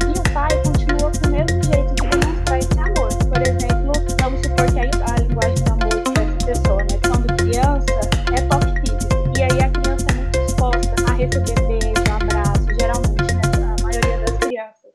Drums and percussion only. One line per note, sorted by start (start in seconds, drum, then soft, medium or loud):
0.01 closed hi-hat medium
0.01 claves medium
0.16 shaker medium
0.25 finger snap loud
0.25 kick loud
0.25 shaker soft
0.50 closed hi-hat loud
0.50 claves medium
0.65 mid tom loud
0.65 shaker medium
0.75 kick loud
0.75 shaker soft
0.89 claves medium
0.99 closed hi-hat medium
1.14 shaker medium
1.24 kick loud
1.24 shaker soft
1.38 mid tom medium
1.48 closed hi-hat medium
1.48 claves medium
1.63 closed hi-hat soft
1.63 mid tom medium
1.63 shaker medium
1.73 kick loud
1.73 shaker soft
1.98 closed hi-hat loud
2.12 shaker medium
2.22 finger snap loud
2.22 kick loud
2.22 shaker soft
2.47 closed hi-hat loud
2.61 shaker medium
2.71 kick loud
2.71 shaker soft
2.86 claves medium
2.96 closed hi-hat loud
3.11 shaker medium
3.21 kick loud
3.21 shaker soft
3.35 mid tom loud
3.45 closed hi-hat medium
3.45 claves medium
3.60 closed hi-hat soft
3.60 shaker medium
3.70 kick loud
3.70 shaker soft
3.94 closed hi-hat loud
3.94 claves medium
4.09 shaker medium
4.19 finger snap loud
4.19 kick loud
4.19 shaker soft
4.43 closed hi-hat loud
4.43 claves medium
4.58 mid tom medium
4.58 shaker medium
4.68 kick loud
4.68 shaker soft
4.83 claves medium
4.93 closed hi-hat medium
5.07 shaker medium
5.17 kick loud
5.17 shaker soft
5.32 mid tom medium
5.42 closed hi-hat medium
5.42 claves medium
5.57 closed hi-hat soft
5.57 mid tom medium
5.57 shaker medium
5.66 kick loud
5.66 shaker soft
5.91 closed hi-hat loud
6.06 shaker soft
6.16 finger snap loud
6.16 kick loud
6.16 shaker soft
6.40 closed hi-hat loud
6.55 shaker medium
6.65 kick loud
6.65 shaker soft
6.79 claves medium
6.89 closed hi-hat medium
7.04 shaker medium
7.14 kick loud
7.14 shaker soft
7.29 mid tom medium
7.39 closed hi-hat medium
7.39 claves medium
7.53 closed hi-hat soft
7.53 shaker medium
7.63 kick loud
7.63 shaker soft
7.88 closed hi-hat loud
7.88 claves medium
8.02 shaker medium
8.12 finger snap loud
8.12 kick loud
8.12 shaker soft
8.37 closed hi-hat medium
8.37 claves medium
8.52 mid tom medium
8.52 shaker medium
8.61 kick loud
8.61 shaker soft
8.76 claves medium
8.86 closed hi-hat medium
9.01 shaker medium
9.11 kick loud
9.11 shaker soft
9.25 mid tom medium
9.35 closed hi-hat medium
9.35 claves medium
9.50 closed hi-hat soft
9.50 mid tom medium
9.50 shaker medium
9.60 kick loud
9.60 shaker soft
9.84 closed hi-hat medium
9.99 shaker medium
10.09 finger snap loud
10.09 kick loud
10.09 shaker soft
10.34 closed hi-hat medium
10.48 shaker medium
10.58 kick loud
10.58 shaker soft
10.73 claves medium
10.83 closed hi-hat medium
10.98 shaker medium
11.07 kick loud
11.07 shaker soft
11.22 mid tom medium
11.32 closed hi-hat medium
11.32 claves medium
11.47 closed hi-hat soft
11.47 shaker medium
11.57 kick loud
11.57 shaker soft
11.81 closed hi-hat medium
11.81 claves medium
11.96 shaker medium
12.06 finger snap loud
12.06 kick loud
12.06 shaker soft
12.30 closed hi-hat medium
12.30 claves medium
12.45 mid tom medium
12.45 shaker medium
12.55 kick loud
12.55 shaker soft
12.70 claves medium
12.80 closed hi-hat medium
12.94 shaker medium
13.04 kick loud
13.04 shaker soft
13.19 mid tom medium
13.29 closed hi-hat medium
13.29 claves medium
13.43 closed hi-hat soft
13.43 mid tom medium
13.43 shaker medium
13.53 kick loud
13.53 shaker soft
13.78 closed hi-hat medium
13.93 closed hi-hat soft
13.93 shaker medium
14.03 finger snap loud
14.03 kick loud
14.03 shaker soft
14.27 cross-stick medium
14.27 closed hi-hat medium
14.42 cross-stick medium
14.42 claves medium
14.42 shaker medium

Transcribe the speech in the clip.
E o pai continua com o mesmo jeito de demonstrar esse amor. Por exemplo, vamos supor que a, a linguagem do amor dessa pessoa, né, quando criança, é toque físico. E aí a criança é muito disposta a receber beijo, abraço, geralmente, né? A maioria das crianças.